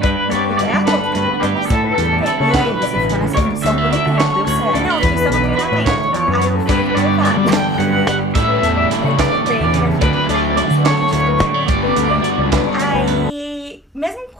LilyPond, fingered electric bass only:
\new Staff \with { instrumentName = "Fingered electric bass" } { \clef bass \time 6/8 \key g \lydian \tempo 4. = 72 g,16 r16 g,8. g8 r16 g,16 r16 g,16 r16 | a,8 e,8 r16 cis8 r8 a,,8. | d,16 r16 d,8. d8 r16 d,16 r16 d,16 r16 | e,8 b,,8 r16 a,8 r8 fis,8. |
g,16 r16 g,8. g8 r16 g,8 g16 r16 | a,8 e,8 r16 cis8 r8 e,8. | d,16 r16 d,8. d8 r16 d,8 d16 r16 | g,,8 d,8 r16 cis,8 r8 d,8. | }